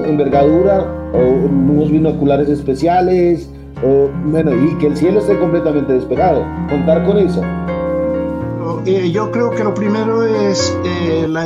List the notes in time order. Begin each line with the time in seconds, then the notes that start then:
Already playing: G#1 G#2 F#3 D#4 F#4 A#4 F5 F#5 A#5
0.04 D#5
0.32 D#2 C5
0.75 A#3 G4
1.14 C#2 F3 A#3
1.18 G#4 C#5
3.76 C#2
4.14 F3
4.51 D#4 F4 C#5
4.90 C#4
5.04 D#4 C5
5.30 D#4 F4 C#5
5.72 C#4
6.16 D#2 A#4 F#5
6.56 F3
6.68 G#4 F5
6.92 C#4 F#4 D#5
7.29 A#3
7.42 F4 C#5
7.67 C#4 D#4 C5
8.03 A#3
8.14 C#4 A#4
8.40 A#2
8.77 G#3
9.14 C#4 F4 C5
9.51 A#3 F4 C#5
9.86 C#4 A#4
10.21 A#3
10.33 D#4 C5
10.59 F#2 F4 C#5
10.96 F#3
11.06 F#4 D#5